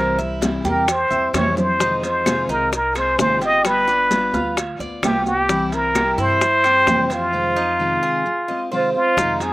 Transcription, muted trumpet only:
Already playing: A#4
0.67 A#4
0.91 C5
1.36 C#5
1.59 C5
2.05 C5
2.51 A#4
2.75 A#4
2.98 C5
3.20 C5
3.45 D#5
3.66 B4
5.05 G4
5.27 G4
5.74 A#4
6.21 C5
7.13 F4
8.73 F4
8.95 F4
9.42 G#4

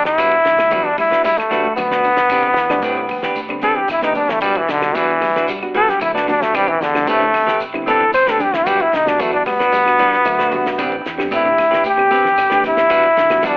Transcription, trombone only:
0.06 E4
0.85 D4
0.99 E4
1.25 E4
1.38 A3
1.76 B3
3.63 A4
3.78 G4
3.91 E4
4.03 D#4
4.17 D4
4.31 A3
4.42 G3
4.57 E3
4.71 D3
4.95 E3
5.77 A4
5.89 G4
6.02 E4
6.14 D4
6.29 D4
6.42 A3
6.55 G3
6.68 E3
6.82 D3
7.08 A3
7.88 A4
8.14 C5
8.30 A4
8.42 G4
8.55 E4
8.67 G4
8.81 E4
8.95 D#4
9.08 D4
9.21 A3
9.34 D4
9.47 B3
11.34 E4
11.86 G4
12.67 E4
13.47 D4

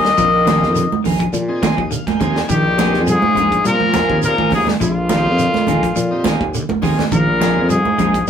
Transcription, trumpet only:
Already playing: D#5
2.50 G4
3.10 G#4
3.67 A#4
4.24 A#4
4.54 G#4
4.83 F4
7.13 A#4
7.70 G#4

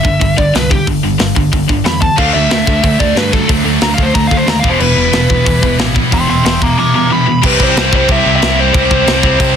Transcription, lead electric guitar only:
Already playing: E5
0.38 D5
0.55 B4
0.70 G4
1.86 B5
2.02 A5
2.17 F5
2.33 E5
3.00 D5
3.17 B4
3.33 A4
3.83 A#5
3.94 F5
4.03 C5
4.14 A#5
4.27 F5
4.37 C5
4.49 A#5
4.59 F5
4.69 C5
4.81 B4
6.13 G5 C6
6.30 G5 C6
6.45 G5 C6
6.63 A#5 D6
6.79 A#5 D6
6.95 A#5 D6
7.12 B5
7.46 B4
7.63 C5
7.96 C5
8.11 E5
8.36 E5
8.60 C5

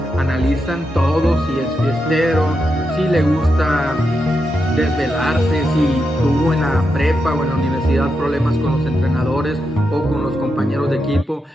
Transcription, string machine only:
Already playing: C#3 C#4 A#4 D#5 F5
1.23 D#3
1.41 A#3
2.04 F#4
2.29 A#5
10.04 C#3
10.37 C#4 G#4

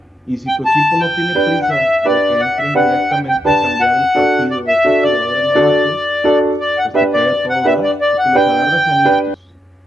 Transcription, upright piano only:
1.35 D4 G4 B4
2.05 D4 G4 B4
2.75 D4 G4 B4
3.45 D4 G4 B4
4.15 D4 F#4 A4
4.84 D4 F#4 A4
5.55 D4 F#4 A4
6.24 D4 F#4 A4
6.94 D4 G4 B4
7.65 D4 G4 B4
8.35 D4 G4 B4
9.05 D4 G4 B4

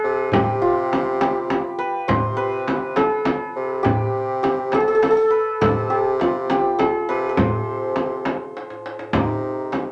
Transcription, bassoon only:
0.04 C3
0.33 C3
2.08 C3
3.56 C3
3.85 C3
5.62 C3
7.09 C3
7.38 C3
9.14 C3

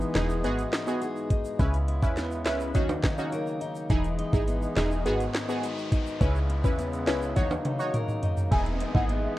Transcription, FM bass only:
0.15 E1
0.44 G#1
1.59 C#2
2.03 E2
2.46 C#2
2.75 D#2
3.90 E1
4.33 G#1
4.77 E1
5.06 G#1
6.21 C#2
6.64 E2
7.07 C#2
7.37 D#2
8.52 E1
8.95 G#1

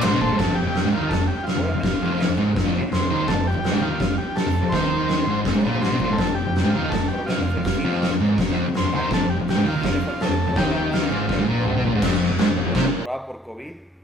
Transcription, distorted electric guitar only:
0.04 G#2
0.14 B2
0.22 A#2
0.32 G#2
0.41 F2
0.51 F2
0.67 F2
0.84 G#2
0.94 D#3
1.01 D#3
1.12 F2
1.55 F2
1.75 F2
2.02 F2
2.28 F2
2.37 G#2
2.55 F2
2.63 F2
2.82 muted distorted electric guitar stroke
2.92 F2
3.01 F2
3.10 D#3
3.28 F2
3.35 F2
3.55 F2
3.72 G#2
3.81 D#3
3.90 D#3
4.00 F2
4.47 F2
4.63 F2
4.73 D#3
5.26 G#2
5.45 F2
5.55 G#2
5.64 A#2
5.81 G#2
5.91 B2
6.00 A#2
6.10 G#2
6.18 F2
6.28 F2
6.47 F2
6.64 G#2
6.75 D#3
6.84 D#3
6.94 F2
7.38 F2
7.57 F2
7.84 F2
8.11 F2
8.21 G#2
8.39 F2
8.50 F2
8.68 muted distorted electric guitar stroke
8.77 F2
8.86 F2
8.95 D#3
9.12 F2
9.23 F2
9.40 F2
9.56 G#2
9.64 D#3
9.75 D#3
9.84 F2
10.29 F2
10.47 F2
10.56 D#3
11.10 G#2
11.28 F2
11.38 G#2
11.48 A#2
11.66 G#2
11.76 B2
11.85 A#2
11.95 G#2
12.03 F2
12.31 F2
12.39 G#2
12.50 F2
12.57 F2
12.67 F2
12.75 C3
12.85 muted distorted electric guitar stroke

